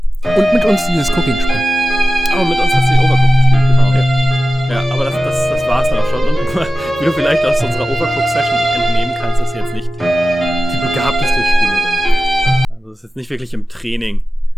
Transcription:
0.24 4.14 F2 soft
0.24 0.69 D#5 soft
0.67 3.11 C4 soft
0.67 1.50 F5 soft
1.09 1.89 G#4 soft
1.49 3.90 C5 soft
1.49 2.33 G#5 soft
1.90 3.52 G#4 soft
2.31 4.69 F4 soft
2.31 3.55 G5 medium
2.72 5.16 C3 soft
3.12 5.16 C4 soft
3.53 4.29 G#4 soft
3.53 4.72 F5 medium
3.91 5.16 C5 soft
4.30 5.93 G#4 soft
4.70 6.35 F4 soft
4.70 5.16 D5 soft
5.11 9.01 D#2 soft
5.11 5.99 D#5 soft
5.53 8.00 D#4 soft
5.94 6.74 G#4 soft
5.98 6.38 C5 soft
6.36 7.15 F4 soft
6.36 7.20 C#5 soft
6.75 8.38 G#4 soft
7.17 8.76 F4 soft
7.17 7.61 D#5 soft
7.59 10.04 A#2 soft
7.59 9.61 F5 medium
8.01 10.05 D#4 soft
8.39 9.18 G#4 soft
8.77 9.60 F4 soft
9.20 10.81 G#4 soft
9.61 12.04 F4 soft
10.00 12.65 F2 soft
10.00 10.43 D#5 soft
10.40 12.65 C4 soft
10.40 11.24 F5 soft
10.82 11.63 G#4 soft
11.22 12.65 C5 soft
11.22 12.06 G#5 soft
11.65 12.65 G#4 soft
12.04 12.65 F4 soft
12.04 12.65 G5 medium
12.45 12.65 C3 soft

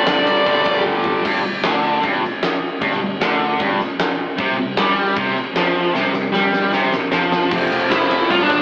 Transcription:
0.00 0.44 G2 medium
0.00 0.45 D3 loud
0.00 0.46 G3 loud
0.00 0.82 D4 medium
0.00 0.82 D5 medium
0.06 0.23 G1 medium
0.06 snare loud
0.06 ride loud
0.26 0.42 G2 medium
0.26 ride medium
0.45 0.62 G1 medium
0.45 1.23 G2 medium
0.45 1.24 D3 medium
0.45 1.24 G3 medium
0.45 kick medium
0.45 ride loud
0.65 0.82 F2 medium
0.65 kick medium
0.65 ride medium
0.84 1.17 G1 loud
0.84 high tom medium
1.04 floor tom loud
1.25 1.41 G1 medium
1.25 1.43 G2 loud
1.25 kick loud
1.25 crash loud
1.25 crash medium
1.42 1.61 G1 medium
1.42 1.60 G2 medium
1.62 1.99 D2 medium
1.62 2.03 D3 loud
1.62 snare loud
1.62 crash medium
2.03 2.21 G1 medium
2.03 2.22 G2 loud
2.03 kick loud
2.03 crash medium
2.24 snare soft
2.43 snare loud
2.43 crash medium
2.81 2.99 G1 medium
2.81 3.00 G2 loud
2.81 kick loud
2.81 crash medium
2.91 snare soft
3.00 3.18 G1 medium
3.00 3.17 G2 medium
3.19 3.56 D2 loud
3.19 3.59 D3 loud
3.19 snare loud
3.19 crash medium
3.59 3.77 G1 loud
3.59 3.79 G2 loud
3.59 kick loud
3.59 crash medium
3.80 snare soft
3.99 snare loud
3.99 crash medium
4.38 4.56 C2 medium
4.38 4.57 C3 loud
4.38 kick loud
4.38 crash medium
4.56 4.75 C2 medium
4.56 4.74 C3 medium
4.76 5.13 G2 loud
4.76 5.17 G3 loud
4.76 snare loud
4.76 crash medium
5.16 5.34 C2 loud
5.16 5.36 C3 loud
5.16 kick loud
5.16 crash medium
5.36 snare soft
5.54 5.91 F2 loud
5.54 5.94 F3 loud
5.54 snare loud
5.54 crash medium
5.94 6.11 C2 medium
5.94 6.13 C3 loud
5.94 snare medium
6.12 6.29 C2 medium
6.12 6.30 C3 medium
6.12 snare medium
6.30 6.68 G2 medium
6.30 6.72 G3 loud
6.30 snare medium
6.53 snare medium
6.71 6.90 C2 medium
6.71 6.92 C3 medium
6.71 snare medium
6.92 snare medium
7.11 7.48 F2 loud
7.11 7.51 F3 loud
7.11 snare loud
7.32 snare loud
7.51 7.67 F1 medium
7.51 8.29 F2 medium
7.51 8.29 C3 medium
7.51 8.32 F3 loud
7.51 kick loud
7.51 crash loud
7.70 7.86 F1 medium
7.70 ride medium
7.89 8.06 F1 medium
7.89 8.31 E4 loud
7.89 8.26 E5 medium
7.89 snare loud
7.89 ride loud
8.10 8.26 F1 medium
8.10 ride loud
8.29 8.46 C2 loud
8.29 8.61 F2 medium
8.29 8.61 C3 medium
8.29 8.61 F3 medium
8.29 8.39 F4 loud
8.29 8.39 F5 medium
8.29 kick medium
8.29 ride loud
8.42 8.61 D4 loud
8.42 8.61 D5 medium
8.49 8.61 F1 medium
8.49 kick medium
8.49 ride medium

